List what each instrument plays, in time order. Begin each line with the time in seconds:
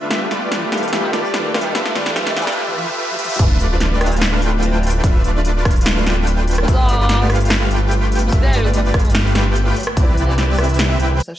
Already playing: grand piano D3 D4 F4 B4 E5 E6, analog synth pad B3 B4, riser
0.09 grand piano G3 D4 F4 A4 B4 E5, supersaw synth A3 F4 G4 B4 E5, analog synth pad F4 G4 A4, snare, closed hi-hat
0.31 supersaw synth A3 F4 G4 B4 D5, snare, closed hi-hat
0.52 snare, closed hi-hat
0.70 grand piano G3 D4 F4 A4 B4, supersaw synth A3 F4 G4 B4 F5, snare, closed hi-hat
0.74 grand piano E5, closed hi-hat
0.83 closed hi-hat
0.88 grand piano G3 D4, closed hi-hat
0.92 supersaw synth A3 F4 G4 B4 E5, grand piano F4 A4 B4 E5, snare, closed hi-hat
1.13 supersaw synth A3 F4 G4 B4 D5, snare, closed hi-hat
1.34 snare, closed hi-hat
1.52 grand piano G3 D4 F4 A4 B4, supersaw synth A3 F4 G4 B4 F5, snare, closed hi-hat
1.56 grand piano E5, closed hi-hat
1.61 closed hi-hat
1.73 grand piano G3 D4 F4 A4 B4, supersaw synth A3 F4 G4 B4 E5, snare, closed hi-hat
1.77 grand piano E5
1.86 snare
1.95 supersaw synth A3 F4 G4 B4 D5, snare, closed hi-hat
2.06 snare
2.14 grand piano G3 D4 F4 A4 B4, supersaw synth A3 F4 G4 B4 E5, snare, closed hi-hat
2.18 grand piano E5
2.27 snare
2.37 supersaw synth A3 F4 G4 B4 D5, snare, closed hi-hat
2.42 closed hi-hat
2.47 snare, closed hi-hat
2.52 closed hi-hat
2.57 supersaw synth A3 F4 G4 B4 E5
2.78 supersaw synth A3 F4 G4 B4 E5
2.98 supersaw synth A3 F4 G4 B4 E5
3.19 supersaw synth A3 F4 G4 B4 E5, closed hi-hat
3.24 closed hi-hat
3.29 closed hi-hat
3.34 closed hi-hat
3.39 detuned saw bass D1, supersaw synth A3 D4 F4 B4 E5, analog synth pad F4 B4, kick, closed hi-hat, crash, sub drop
3.60 detuned saw bass D1, supersaw synth A3 D4 F4 B4 D5, closed hi-hat
3.80 snare, closed hi-hat
4.01 detuned saw bass D1, supersaw synth A3 D4 F4 B4 F5, cross-stick, closed hi-hat
4.06 closed hi-hat
4.12 closed hi-hat
4.17 closed hi-hat
4.22 snare, closed hi-hat
4.42 detuned saw bass D1, supersaw synth A3 D4 F4 B4 G5, closed hi-hat
4.63 closed hi-hat
4.83 closed hi-hat
4.87 closed hi-hat
4.90 closed hi-hat
5.04 detuned saw bass D1, supersaw synth A3 D4 F4 B4 E5, kick, closed hi-hat
5.24 detuned saw bass D1, supersaw synth A3 D4 F4 B4 D5, closed hi-hat
5.45 closed hi-hat
5.65 detuned saw bass D1, supersaw synth A3 D4 F4 B4 F5, kick, cross-stick, closed hi-hat
5.71 closed hi-hat
5.76 closed hi-hat
5.81 closed hi-hat
5.86 snare, closed hi-hat
6.06 detuned saw bass D1, supersaw synth A3 D4 F4 B4 G5, snare, closed hi-hat
6.27 closed hi-hat
6.48 closed hi-hat
6.51 closed hi-hat
6.54 cross-stick, closed hi-hat
6.68 detuned saw bass G1, analog synth pad A3, supersaw synth A3 F4 G4 B4 E5, kick, closed hi-hat
6.89 detuned saw bass G1, supersaw synth A3 F4 G4 B4 D5, closed hi-hat
7.09 snare, closed hi-hat
7.30 detuned saw bass G1, supersaw synth A3 F4 G4 B4 F5, cross-stick, closed hi-hat
7.35 closed hi-hat
7.40 closed hi-hat
7.45 closed hi-hat
7.50 snare, closed hi-hat
7.71 detuned saw bass G1, supersaw synth A3 F4 G4 B4 G5, closed hi-hat
7.91 closed hi-hat
8.12 closed hi-hat
8.15 closed hi-hat
8.19 closed hi-hat
8.32 detuned saw bass G1, supersaw synth A3 F4 G4 B4 E5, kick, closed hi-hat
8.53 detuned saw bass G1, supersaw synth A3 F4 G4 B4 D5, closed hi-hat
8.74 closed hi-hat
8.94 detuned saw bass G1, supersaw synth A3 F4 G4 B4 F5, kick, cross-stick, closed hi-hat
8.99 closed hi-hat
9.05 closed hi-hat
9.10 closed hi-hat
9.15 snare, closed hi-hat
9.35 detuned saw bass G1, supersaw synth A3 F4 G4 B4 G5, snare, closed hi-hat
9.56 closed hi-hat
9.76 analog synth pad D3 E4, closed hi-hat
9.80 closed hi-hat
9.83 cross-stick, closed hi-hat
9.97 detuned saw bass C2, supersaw synth C4 E4 G4 B4 D5, kick, closed hi-hat
10.17 detuned saw bass C2, supersaw synth C4 E4 G4 B4 D5, closed hi-hat
10.38 snare, closed hi-hat
10.59 detuned saw bass C2, supersaw synth C4 E4 G4 B4 E5, cross-stick, closed hi-hat
10.64 closed hi-hat
10.69 closed hi-hat
10.74 closed hi-hat
10.79 snare, closed hi-hat
11.00 detuned saw bass C2, supersaw synth C4 E4 G4 B4 G5, closed hi-hat
11.20 closed hi-hat